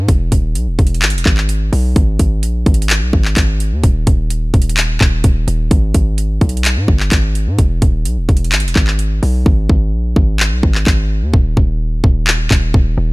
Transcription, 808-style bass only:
0, 0, Header, 1, 2, 480
1, 0, Start_track
1, 0, Tempo, 468750
1, 87, Time_signature, 4, 2, 24, 8
1, 13444, End_track
2, 0, Start_track
2, 0, Title_t, "808-style bass"
2, 0, Program_c, 0, 38
2, 87, Note_on_c, 0, 28, 112
2, 318, Note_off_c, 0, 28, 0
2, 327, Note_on_c, 0, 27, 108
2, 567, Note_on_c, 0, 35, 97
2, 582, Note_off_c, 0, 27, 0
2, 686, Note_on_c, 0, 27, 98
2, 702, Note_off_c, 0, 35, 0
2, 801, Note_off_c, 0, 27, 0
2, 807, Note_on_c, 0, 28, 104
2, 1046, Note_on_c, 0, 32, 102
2, 1062, Note_off_c, 0, 28, 0
2, 1166, Note_on_c, 0, 28, 98
2, 1182, Note_off_c, 0, 32, 0
2, 1281, Note_off_c, 0, 28, 0
2, 1287, Note_on_c, 0, 32, 102
2, 1748, Note_off_c, 0, 32, 0
2, 1767, Note_on_c, 0, 35, 103
2, 1998, Note_off_c, 0, 35, 0
2, 2007, Note_on_c, 0, 32, 114
2, 2238, Note_off_c, 0, 32, 0
2, 2248, Note_on_c, 0, 32, 106
2, 2488, Note_on_c, 0, 34, 96
2, 2503, Note_off_c, 0, 32, 0
2, 2716, Note_off_c, 0, 34, 0
2, 2727, Note_on_c, 0, 32, 106
2, 3087, Note_on_c, 0, 35, 98
2, 3103, Note_off_c, 0, 32, 0
2, 3201, Note_off_c, 0, 35, 0
2, 3207, Note_on_c, 0, 32, 99
2, 3438, Note_off_c, 0, 32, 0
2, 3448, Note_on_c, 0, 32, 106
2, 3808, Note_on_c, 0, 39, 99
2, 3823, Note_off_c, 0, 32, 0
2, 3922, Note_off_c, 0, 39, 0
2, 3928, Note_on_c, 0, 27, 113
2, 4158, Note_off_c, 0, 27, 0
2, 4168, Note_on_c, 0, 27, 104
2, 4628, Note_off_c, 0, 27, 0
2, 4647, Note_on_c, 0, 27, 107
2, 5108, Note_off_c, 0, 27, 0
2, 5128, Note_on_c, 0, 27, 101
2, 5358, Note_off_c, 0, 27, 0
2, 5367, Note_on_c, 0, 27, 104
2, 5598, Note_off_c, 0, 27, 0
2, 5608, Note_on_c, 0, 27, 102
2, 5838, Note_off_c, 0, 27, 0
2, 5848, Note_on_c, 0, 32, 109
2, 6078, Note_off_c, 0, 32, 0
2, 6088, Note_on_c, 0, 32, 104
2, 6549, Note_off_c, 0, 32, 0
2, 6567, Note_on_c, 0, 35, 105
2, 6928, Note_on_c, 0, 44, 99
2, 6943, Note_off_c, 0, 35, 0
2, 7042, Note_off_c, 0, 44, 0
2, 7047, Note_on_c, 0, 31, 105
2, 7278, Note_off_c, 0, 31, 0
2, 7288, Note_on_c, 0, 32, 107
2, 7647, Note_on_c, 0, 44, 103
2, 7662, Note_off_c, 0, 32, 0
2, 7761, Note_off_c, 0, 44, 0
2, 7768, Note_on_c, 0, 28, 110
2, 7998, Note_off_c, 0, 28, 0
2, 8008, Note_on_c, 0, 27, 110
2, 8247, Note_on_c, 0, 35, 97
2, 8263, Note_off_c, 0, 27, 0
2, 8367, Note_on_c, 0, 27, 97
2, 8383, Note_off_c, 0, 35, 0
2, 8481, Note_off_c, 0, 27, 0
2, 8487, Note_on_c, 0, 28, 105
2, 8728, Note_on_c, 0, 32, 103
2, 8744, Note_off_c, 0, 28, 0
2, 8848, Note_on_c, 0, 28, 98
2, 8863, Note_off_c, 0, 32, 0
2, 8962, Note_off_c, 0, 28, 0
2, 8967, Note_on_c, 0, 32, 103
2, 9428, Note_off_c, 0, 32, 0
2, 9448, Note_on_c, 0, 35, 101
2, 9678, Note_off_c, 0, 35, 0
2, 9687, Note_on_c, 0, 32, 108
2, 9918, Note_off_c, 0, 32, 0
2, 9928, Note_on_c, 0, 32, 108
2, 10167, Note_on_c, 0, 34, 95
2, 10182, Note_off_c, 0, 32, 0
2, 10395, Note_off_c, 0, 34, 0
2, 10407, Note_on_c, 0, 32, 102
2, 10768, Note_on_c, 0, 35, 100
2, 10783, Note_off_c, 0, 32, 0
2, 10882, Note_off_c, 0, 35, 0
2, 10887, Note_on_c, 0, 32, 103
2, 11118, Note_off_c, 0, 32, 0
2, 11128, Note_on_c, 0, 32, 108
2, 11487, Note_on_c, 0, 39, 102
2, 11503, Note_off_c, 0, 32, 0
2, 11601, Note_off_c, 0, 39, 0
2, 11608, Note_on_c, 0, 27, 108
2, 11838, Note_off_c, 0, 27, 0
2, 11848, Note_on_c, 0, 27, 105
2, 12308, Note_off_c, 0, 27, 0
2, 12327, Note_on_c, 0, 27, 105
2, 12788, Note_off_c, 0, 27, 0
2, 12807, Note_on_c, 0, 27, 102
2, 13038, Note_off_c, 0, 27, 0
2, 13048, Note_on_c, 0, 27, 108
2, 13278, Note_off_c, 0, 27, 0
2, 13287, Note_on_c, 0, 27, 106
2, 13444, Note_off_c, 0, 27, 0
2, 13444, End_track
0, 0, End_of_file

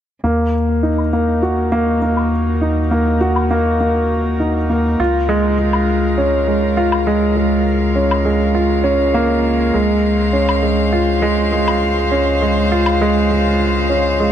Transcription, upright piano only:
0, 0, Header, 1, 2, 480
1, 0, Start_track
1, 0, Tempo, 594059
1, 192, Time_signature, 4, 2, 24, 8
1, 11565, End_track
2, 0, Start_track
2, 0, Title_t, "Upright piano"
2, 0, Program_c, 0, 0
2, 192, Note_on_c, 0, 58, 63
2, 351, Control_c, 0, 64, 127
2, 420, Note_off_c, 0, 58, 0
2, 670, Note_on_c, 0, 63, 50
2, 808, Note_off_c, 0, 63, 0
2, 913, Note_on_c, 0, 58, 55
2, 1141, Note_off_c, 0, 58, 0
2, 1152, Note_on_c, 0, 66, 65
2, 1380, Note_off_c, 0, 66, 0
2, 1390, Note_on_c, 0, 58, 76
2, 1619, Note_off_c, 0, 58, 0
2, 1633, Note_on_c, 0, 58, 59
2, 1861, Note_off_c, 0, 58, 0
2, 2112, Note_on_c, 0, 63, 59
2, 2249, Note_off_c, 0, 63, 0
2, 2352, Note_on_c, 0, 58, 58
2, 2580, Note_off_c, 0, 58, 0
2, 2592, Note_on_c, 0, 66, 76
2, 2820, Note_off_c, 0, 66, 0
2, 2832, Note_on_c, 0, 58, 71
2, 3060, Note_off_c, 0, 58, 0
2, 3074, Note_on_c, 0, 58, 58
2, 3301, Note_off_c, 0, 58, 0
2, 3553, Note_on_c, 0, 63, 55
2, 3690, Note_off_c, 0, 63, 0
2, 3794, Note_on_c, 0, 58, 56
2, 4021, Note_off_c, 0, 58, 0
2, 4038, Note_on_c, 0, 65, 77
2, 4045, Control_c, 0, 64, 0
2, 4177, Control_c, 0, 64, 127
2, 4263, Note_off_c, 0, 65, 0
2, 4272, Note_on_c, 0, 56, 82
2, 4498, Note_off_c, 0, 56, 0
2, 4511, Note_on_c, 0, 56, 56
2, 4740, Note_off_c, 0, 56, 0
2, 4992, Note_on_c, 0, 61, 63
2, 5129, Note_off_c, 0, 61, 0
2, 5232, Note_on_c, 0, 56, 58
2, 5460, Note_off_c, 0, 56, 0
2, 5471, Note_on_c, 0, 65, 77
2, 5700, Note_off_c, 0, 65, 0
2, 5711, Note_on_c, 0, 56, 73
2, 5940, Note_off_c, 0, 56, 0
2, 5952, Note_on_c, 0, 56, 59
2, 6180, Note_off_c, 0, 56, 0
2, 6428, Note_on_c, 0, 61, 58
2, 6567, Note_off_c, 0, 61, 0
2, 6667, Note_on_c, 0, 56, 60
2, 6898, Note_off_c, 0, 56, 0
2, 6905, Note_on_c, 0, 65, 66
2, 7137, Note_off_c, 0, 65, 0
2, 7141, Note_on_c, 0, 61, 83
2, 7284, Note_off_c, 0, 61, 0
2, 7387, Note_on_c, 0, 58, 77
2, 7618, Note_off_c, 0, 58, 0
2, 7869, Note_on_c, 0, 56, 66
2, 7883, Control_c, 0, 64, 0
2, 8032, Control_c, 0, 64, 127
2, 8099, Note_off_c, 0, 56, 0
2, 8347, Note_on_c, 0, 61, 60
2, 8487, Note_off_c, 0, 61, 0
2, 8585, Note_on_c, 0, 56, 56
2, 8817, Note_off_c, 0, 56, 0
2, 8827, Note_on_c, 0, 65, 69
2, 9058, Note_off_c, 0, 65, 0
2, 9067, Note_on_c, 0, 56, 80
2, 9298, Note_off_c, 0, 56, 0
2, 9311, Note_on_c, 0, 56, 58
2, 9540, Note_off_c, 0, 56, 0
2, 9789, Note_on_c, 0, 61, 64
2, 9928, Note_off_c, 0, 61, 0
2, 10036, Note_on_c, 0, 56, 62
2, 10262, Note_off_c, 0, 56, 0
2, 10275, Note_on_c, 0, 65, 81
2, 10502, Note_off_c, 0, 65, 0
2, 10516, Note_on_c, 0, 56, 83
2, 10742, Note_off_c, 0, 56, 0
2, 10754, Note_on_c, 0, 56, 63
2, 10981, Note_off_c, 0, 56, 0
2, 11228, Note_on_c, 0, 61, 61
2, 11367, Note_off_c, 0, 61, 0
2, 11473, Note_on_c, 0, 56, 58
2, 11565, Note_off_c, 0, 56, 0
2, 11565, End_track
0, 0, End_of_file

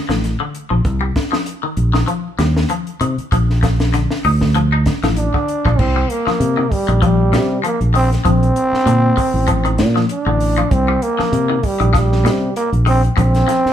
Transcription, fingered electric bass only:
0, 0, Header, 1, 3, 480
1, 0, Start_track
1, 0, Tempo, 616016
1, 667, Time_signature, 4, 2, 24, 8
1, 10695, End_track
2, 0, Start_track
2, 0, Title_t, "Fingered electric bass"
2, 0, Program_c, 0, 33
2, 72, Note_on_c, 0, 33, 77
2, 265, Note_off_c, 0, 33, 0
2, 551, Note_on_c, 0, 34, 81
2, 640, Note_off_c, 0, 34, 0
2, 663, Note_on_c, 0, 36, 93
2, 855, Note_off_c, 0, 36, 0
2, 1379, Note_on_c, 0, 34, 89
2, 1573, Note_off_c, 0, 34, 0
2, 1859, Note_on_c, 0, 39, 81
2, 2054, Note_off_c, 0, 39, 0
2, 2343, Note_on_c, 0, 48, 88
2, 2451, Note_off_c, 0, 48, 0
2, 2587, Note_on_c, 0, 34, 87
2, 3160, Note_off_c, 0, 34, 0
2, 3309, Note_on_c, 0, 38, 87
2, 3796, Note_off_c, 0, 38, 0
2, 3922, Note_on_c, 0, 33, 92
2, 4113, Note_off_c, 0, 33, 0
2, 4405, Note_on_c, 0, 34, 85
2, 4490, Note_off_c, 0, 34, 0
2, 4514, Note_on_c, 0, 36, 90
2, 4703, Note_off_c, 0, 36, 0
2, 4987, Note_on_c, 0, 48, 88
2, 5180, Note_off_c, 0, 48, 0
2, 5364, Note_on_c, 0, 34, 82
2, 5707, Note_on_c, 0, 48, 92
2, 5719, Note_off_c, 0, 34, 0
2, 5899, Note_off_c, 0, 48, 0
2, 6083, Note_on_c, 0, 34, 79
2, 6358, Note_off_c, 0, 34, 0
2, 6434, Note_on_c, 0, 34, 94
2, 6623, Note_off_c, 0, 34, 0
2, 6903, Note_on_c, 0, 46, 91
2, 7096, Note_off_c, 0, 46, 0
2, 7276, Note_on_c, 0, 33, 81
2, 7625, Note_on_c, 0, 46, 97
2, 7637, Note_off_c, 0, 33, 0
2, 7817, Note_off_c, 0, 46, 0
2, 7997, Note_on_c, 0, 33, 80
2, 8273, Note_off_c, 0, 33, 0
2, 8347, Note_on_c, 0, 36, 95
2, 8537, Note_off_c, 0, 36, 0
2, 8824, Note_on_c, 0, 48, 93
2, 9015, Note_off_c, 0, 48, 0
2, 9198, Note_on_c, 0, 34, 92
2, 9538, Note_on_c, 0, 48, 83
2, 9550, Note_off_c, 0, 34, 0
2, 9731, Note_off_c, 0, 48, 0
2, 9915, Note_on_c, 0, 34, 88
2, 10190, Note_off_c, 0, 34, 0
2, 10267, Note_on_c, 0, 34, 107
2, 10455, Note_off_c, 0, 34, 0
2, 10695, End_track
3, 0, Start_track
3, 0, Title_t, "Muted fingered electric bass strokes"
3, 2477, Note_on_c, 9, 29, 36
3, 2555, Note_off_c, 9, 29, 0
3, 4884, Note_on_c, 9, 29, 41
3, 4962, Note_off_c, 9, 29, 0
3, 6799, Note_on_c, 9, 29, 40
3, 6877, Note_off_c, 9, 29, 0
3, 8721, Note_on_c, 9, 29, 41
3, 8799, Note_off_c, 9, 29, 0
3, 10641, Note_on_c, 9, 29, 41
3, 10695, Note_off_c, 9, 29, 0
3, 10695, End_track
0, 0, End_of_file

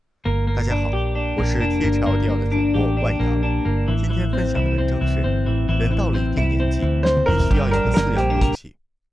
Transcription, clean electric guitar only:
0, 0, Header, 1, 2, 480
1, 0, Start_track
1, 0, Tempo, 453515
1, 268, Time_signature, 4, 2, 24, 8
1, 9051, End_track
2, 0, Start_track
2, 0, Title_t, "Clean electric guitar"
2, 0, Program_c, 0, 27
2, 269, Note_on_c, 0, 58, 61
2, 487, Note_off_c, 0, 58, 0
2, 500, Note_on_c, 0, 58, 45
2, 744, Note_on_c, 0, 62, 53
2, 986, Note_on_c, 0, 67, 52
2, 1208, Note_off_c, 0, 62, 0
2, 1221, Note_on_c, 0, 62, 50
2, 1450, Note_off_c, 0, 58, 0
2, 1463, Note_on_c, 0, 58, 50
2, 1686, Note_off_c, 0, 62, 0
2, 1699, Note_on_c, 0, 62, 51
2, 1930, Note_off_c, 0, 58, 0
2, 1942, Note_on_c, 0, 58, 49
2, 2168, Note_off_c, 0, 58, 0
2, 2181, Note_on_c, 0, 58, 65
2, 2409, Note_off_c, 0, 58, 0
2, 2421, Note_on_c, 0, 58, 50
2, 2651, Note_off_c, 0, 62, 0
2, 2664, Note_on_c, 0, 62, 50
2, 2892, Note_off_c, 0, 67, 0
2, 2905, Note_on_c, 0, 67, 53
2, 3132, Note_off_c, 0, 62, 0
2, 3145, Note_on_c, 0, 62, 51
2, 3371, Note_off_c, 0, 58, 0
2, 3384, Note_on_c, 0, 58, 50
2, 3615, Note_off_c, 0, 62, 0
2, 3628, Note_on_c, 0, 62, 53
2, 3854, Note_off_c, 0, 58, 0
2, 3867, Note_on_c, 0, 58, 51
2, 4105, Note_on_c, 0, 52, 68
2, 4154, Note_off_c, 0, 67, 0
2, 4155, Note_off_c, 0, 58, 0
2, 4155, Note_off_c, 0, 62, 0
2, 4331, Note_off_c, 0, 52, 0
2, 4344, Note_on_c, 0, 52, 52
2, 4583, Note_on_c, 0, 60, 55
2, 4821, Note_on_c, 0, 64, 57
2, 5050, Note_off_c, 0, 60, 0
2, 5063, Note_on_c, 0, 60, 52
2, 5290, Note_off_c, 0, 52, 0
2, 5303, Note_on_c, 0, 52, 55
2, 5533, Note_off_c, 0, 60, 0
2, 5545, Note_on_c, 0, 60, 52
2, 5772, Note_off_c, 0, 52, 0
2, 5784, Note_on_c, 0, 52, 56
2, 6008, Note_off_c, 0, 52, 0
2, 6021, Note_on_c, 0, 52, 66
2, 6251, Note_off_c, 0, 52, 0
2, 6264, Note_on_c, 0, 52, 52
2, 6488, Note_off_c, 0, 60, 0
2, 6501, Note_on_c, 0, 60, 54
2, 6733, Note_off_c, 0, 64, 0
2, 6746, Note_on_c, 0, 64, 55
2, 6970, Note_off_c, 0, 60, 0
2, 6982, Note_on_c, 0, 60, 54
2, 7208, Note_off_c, 0, 52, 0
2, 7221, Note_on_c, 0, 52, 51
2, 7449, Note_off_c, 0, 60, 0
2, 7462, Note_on_c, 0, 60, 52
2, 7690, Note_off_c, 0, 52, 0
2, 7703, Note_on_c, 0, 52, 54
2, 7938, Note_off_c, 0, 52, 0
2, 7942, Note_on_c, 0, 55, 68
2, 7992, Note_off_c, 0, 60, 0
2, 7994, Note_off_c, 0, 64, 0
2, 8187, Note_on_c, 0, 62, 51
2, 8428, Note_on_c, 0, 58, 55
2, 8661, Note_off_c, 0, 62, 0
2, 8666, Note_on_c, 0, 60, 51
2, 8786, Note_off_c, 0, 60, 0
2, 8786, Note_on_c, 0, 62, 46
2, 8906, Note_on_c, 0, 70, 58
2, 9051, Note_off_c, 0, 55, 0
2, 9051, Note_off_c, 0, 58, 0
2, 9051, Note_off_c, 0, 62, 0
2, 9051, Note_off_c, 0, 70, 0
2, 9051, End_track
0, 0, End_of_file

